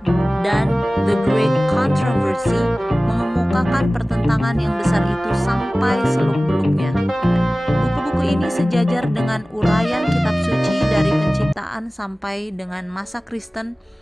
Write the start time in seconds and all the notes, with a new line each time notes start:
0.06 C2 F3 D#4 F4 G4 A#4 D5
0.11 G3
0.52 C2 D3 F4 A#4 D5
0.69 A#3 A#4
0.82 F4 A#4 D5
0.96 G2
1.12 G3, muted fingered electric bass stroke
1.26 C3 C4 D#4 F4 A#4 C5 D5
1.42 D#3
1.56 D#3
1.71 G2 F4 A#4 D5
1.86 D3 C4 C5
2.01 C3 F4 A#4 D5
2.15 G2
2.45 A#1 F3 A#3 C4 F4 G#4 A#4 D5
2.77 G3 G4
2.90 A#1 D3 F3 F4 G#4 D5
3.20 F4 G#4 D5
3.36 F2
3.51 G3
3.65 A#1 C4 F4 G#4 D5
3.80 F3
4.11 A#1 F4 G#4 D5
4.25 D3
4.40 C3 G#4, muted clean electric guitar stroke
4.55 D2 F3 F4
4.84 C2 F3 D#4 F4 A#4 D5
5.30 C2 F4 A#4 D5, muted clean electric guitar stroke
5.44 G3 G4
5.60 F4 A#4 D5
5.73 G2 A#3 A#4
5.90 G3, muted fingered electric bass stroke
6.04 C3 D#4 F4 A#4 D5
6.20 D#3
6.35 D#3
6.49 G2 F4 A#4 D5
6.65 D3
6.78 C3 F4 A#4 D5
6.94 G2 A#3 A#4
7.09 C4 C5
7.22 A#1 F3 C4 F4 G#4 D5
7.68 A#1 D3 F4 G#4 D5
7.98 F4 G#4 D5
8.13 F2
8.28 G3
8.42 C4 F4 G#4 D5
8.58 F3
8.73 F3
8.88 F4 G#4 D5
9.03 D3
9.17 C3 F4 G#4 D5
9.62 C2 F3 D#4 F4 A#4 D5 F5
9.85 D#5
9.91 D#4 F4 A#4 D5, muted fingered electric bass stroke
10.04 F2 D3 F5
10.24 D#5
10.44 D#5
10.51 C3 D#4 F4 A#4 D5
10.67 G3, muted fingered electric bass stroke
10.81 C2 D#4 F4 A#4 D5
10.97 D#3
11.10 D#3 D#4 F4 A#4 D5
11.27 C2
11.42 D3